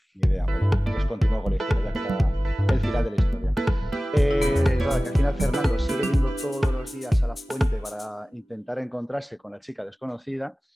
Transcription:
0.23 G1, kick
0.48 E4 A4 B4
0.61 G2
0.72 kick, cross-stick, low conga
0.86 E4 A4 D5, high conga
0.97 G1
1.22 E4 A4 B4, kick
1.46 G1, low conga
1.60 E4 A4 B4, cross-stick
1.71 kick, cross-stick, high conga
1.85 D1
1.95 E4 A4 B4, high conga
2.09 low conga
2.20 G1, kick
2.45 E4 A4 B4
2.59 G2
2.69 kick, cross-stick, low conga
2.83 E4 A4 D5, high conga
2.94 G1
3.18 E4 A4 B4, kick, high conga, low conga
3.33 high conga
3.43 G1
3.57 E4 A4 B4, cross-stick, high conga
3.67 kick, cross-stick, low conga
3.81 D1
3.92 E4 G4 B4, high conga
4.17 E1 B2 E3 G3 E4 G4, kick, shaker
4.31 E4
4.41 B3 E4 G4 B4, shaker
4.56 E2, shaker
4.66 B4, kick, cross-stick, low conga, shaker
4.80 E4 G4 C#5 D5, high conga
4.91 E1, shaker
5.05 shaker
5.15 E4 G4 B4, kick, shaker
5.40 E1 B3, low conga, shaker
5.54 E4 G4 B4, cross-stick, shaker
5.64 B4, kick, cross-stick, high conga, shaker
5.78 B1
5.89 E4 G4 B4, high conga, shaker
6.03 D4, low conga, shaker
6.14 kick, shaker
6.38 shaker
6.52 shaker
6.63 kick, cross-stick, shaker
6.87 shaker
7.01 shaker
7.12 kick, shaker
7.36 shaker
7.50 cross-stick, shaker
7.61 kick, cross-stick, shaker
7.85 shaker
7.99 shaker

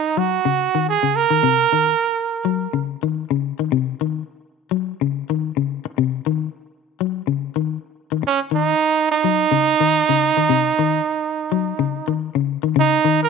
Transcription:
Already playing: D#4
0.17 F#3 F#4
0.45 C#3
0.75 D#3
0.89 G#4
1.03 C#3
1.16 A#4
1.30 D#3
1.43 C3
1.73 D#3
2.45 F#3
2.73 C#3
3.03 D#3
3.31 C#3
3.59 D#3
3.72 C3
4.01 D#3
4.71 F#3
5.01 C#3
5.30 D#3
5.57 C#3
5.85 muted clean electric guitar stroke
5.98 C3
6.26 D#3
7.01 F#3
7.27 C#3
7.56 D#3
8.12 D#3
8.23 muted clean electric guitar stroke
8.27 C#4
8.51 D#3 D#4
9.11 D#4
9.24 F#3
9.51 C#3
9.80 D#3
10.09 C#3
10.37 D#3
10.49 C3
10.79 D#3
11.52 F#3
11.79 C#3
12.08 D#3
12.35 C#3
12.63 D#3
12.76 C#3
12.80 D#4
13.05 D#3
13.23 A#4

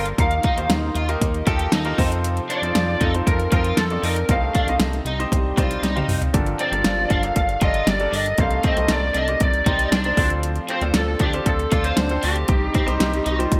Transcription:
Already playing: G1 G2 D3 A#3 D4 G4 A4 A#4 C5
0.06 closed hi-hat
0.17 D#2 A#2 D#3 A#3 D#4 F4 G4 A#4 F5, kick, closed hi-hat
0.31 closed hi-hat
0.43 D#4, kick, closed hi-hat
0.57 D#2 A#3 D#4 F4 G4 C5, closed hi-hat
0.69 D#2, snare, closed hi-hat
0.95 D#2 F4, closed hi-hat
1.09 A#3 D#4 F4 G4 A#4, closed hi-hat
1.21 D#2, kick, closed hi-hat
1.34 closed hi-hat
1.47 D#2 A#3 D#4 F4 G4 A4, kick, closed hi-hat
1.59 closed hi-hat
1.72 D#2 D#4, snare, closed hi-hat
1.85 A#3 D#4 F4 G4 A#4, closed hi-hat
1.98 F2 C3 F3 C4 D#4 F4 A4 C5, kick, open hi-hat
2.12 closed hi-hat
2.24 closed hi-hat
2.37 closed hi-hat
2.50 D4 D5, closed hi-hat
2.62 F2 C4 D#4 F4 A4 C5, closed hi-hat
2.75 F2, snare, closed hi-hat
3.01 F2 D#4 A4, kick, closed hi-hat
3.14 C4 D#4 F4 A4 C5, closed hi-hat
3.27 F2 A#4, kick, closed hi-hat
3.40 closed hi-hat
3.52 F2 C4 D#4 F4 A4 A#4 C5, kick, closed hi-hat
3.64 closed hi-hat
3.77 F2 A4, snare, closed hi-hat
3.90 C4 D#4 F4 A4 D5, closed hi-hat
4.03 F2 D#4 A#4, open hi-hat
4.16 closed hi-hat
4.29 C2 G2 A3 C4 D#4 G4 A4 C5 D#5 F5, kick, closed hi-hat
4.55 D4, kick, closed hi-hat
4.67 C2 C4 D#4 G4 C5 D#5, closed hi-hat
4.80 C2, snare, closed hi-hat
4.93 closed hi-hat
5.05 C2 D#4, closed hi-hat
5.19 C4 D#4 G4 C5 D#5, closed hi-hat
5.32 C2 G3 G4, kick, closed hi-hat
5.57 C2 C4 D#4 F4 G4 C5 D5, kick, closed hi-hat
5.71 closed hi-hat
5.82 C2 D#4, snare, closed hi-hat
5.96 C4 D#4 G4 C5 F5, closed hi-hat, high tom
6.08 C2, mid tom, open hi-hat
6.22 closed hi-hat, floor tom
6.33 G1 G2 D3 F3 D4 F4 G4 A4 A#4 D5, kick, closed hi-hat
6.46 closed hi-hat
6.59 C4 D5, closed hi-hat
6.72 G1 D4 G4 A4 A#4 F5, closed hi-hat
6.84 G1, snare, closed hi-hat
7.10 G1 D4 F5, kick, closed hi-hat
7.23 D4 G4 A4 A#4 F5, closed hi-hat
7.36 G1 F5, kick, closed hi-hat
7.49 closed hi-hat
7.61 G1 D4 F4 G4 A4 A#4 D5 D#5, kick, closed hi-hat
7.74 closed hi-hat
7.87 G1 G3 G4 D5, snare, closed hi-hat
8.00 D4 G4 A4 A#4 D5, closed hi-hat
8.12 G1 D4 D#5, open hi-hat
8.26 closed hi-hat
8.38 C2 G2 A3 A#3 C4 D#4 G4 A4 C5 F5, kick, closed hi-hat
8.51 closed hi-hat
8.63 C4 D#5, kick, closed hi-hat
8.77 C2 A#3 C4 D#4 G4 C5, closed hi-hat
8.88 C2 D5, snare, closed hi-hat
9.14 C2 D4 D#5, closed hi-hat
9.28 C4 D#4 G4 A#4 D5, closed hi-hat
9.40 C2 D5, kick, closed hi-hat
9.54 closed hi-hat
9.66 C2 G3 C4 D#4 G4 A#4 C5, kick, closed hi-hat
9.79 closed hi-hat
9.91 C2 D4 D5, snare, closed hi-hat
10.04 C4 D#4 G4 A#4 C5, closed hi-hat
10.17 D2 A2 F3 C4 D4 F4 A4 C5, kick, open hi-hat
10.30 closed hi-hat
10.43 closed hi-hat
10.56 closed hi-hat
10.69 C4 C5, closed hi-hat
10.81 D2 C4 D4 F4 A4 D5, closed hi-hat
10.94 D2 A4, snare, closed hi-hat
11.19 D2 D4 G4, kick, closed hi-hat
11.33 C4 D4 F4 A4 C5, closed hi-hat
11.46 D2 A4, kick, closed hi-hat
11.59 closed hi-hat
11.72 D2 C4 D4 F4 A4 D5, kick, closed hi-hat
11.84 C5, closed hi-hat
11.97 D2 D3 D4, snare, closed hi-hat
12.09 C4 D4 F4 A4 C5, closed hi-hat
12.23 D2 D4 G4, open hi-hat
12.36 closed hi-hat
12.48 C2 G2 D#3 G3 C4 D#4 G4 C5, kick, closed hi-hat
12.74 C4, kick, closed hi-hat
12.86 C2 G3 C4 D#4 G4 C5, closed hi-hat
13.00 C2, snare, closed hi-hat
13.13 closed hi-hat
13.26 C2 D#4, closed hi-hat
13.39 G3 C4 D#4 F4 G4 C5, closed hi-hat
13.52 C2, kick, closed hi-hat

